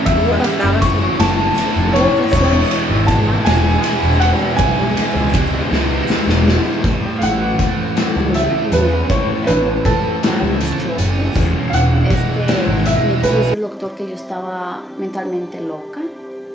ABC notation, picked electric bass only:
X:1
M:6/8
L:1/16
Q:3/8=53
K:A
V:1 name="Picked electric bass" clef=bass
E,,2 z F,,,3 F,,,2 z =F,,,2 z | E,,,2 z G,,,3 E,,,2 z E,,,2 z | B,,,2 z C,,3 C,,2 z E,,,2 z | A,,, z A,,,2 z3 C,,2 z E,,2 |
A,,, z A,,,2 z3 C,,2 z F,,,2 | E,,, z E,,,2 z3 G,,,2 z B,,,2 |]